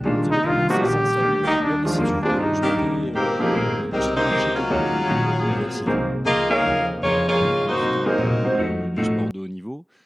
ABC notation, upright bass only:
X:1
M:4/4
L:1/8
Q:"Swing" 1/4=155
K:Eb
V:1 name="Upright bass" clef=bass
B,,, z C,, z B,,,2 D,,2 | E,,2 (3F,, E,, D,, G,,2 E,,2 | [K:Ab] A,,,2 (3B,,, A,,, G,,, C,,2 D,,2 | E,, z B,,,2 A,,, z C,,2 |
D,,2 E,,2 F,,2 A,, z | C, z B,, z F,,2 =A,,2 |]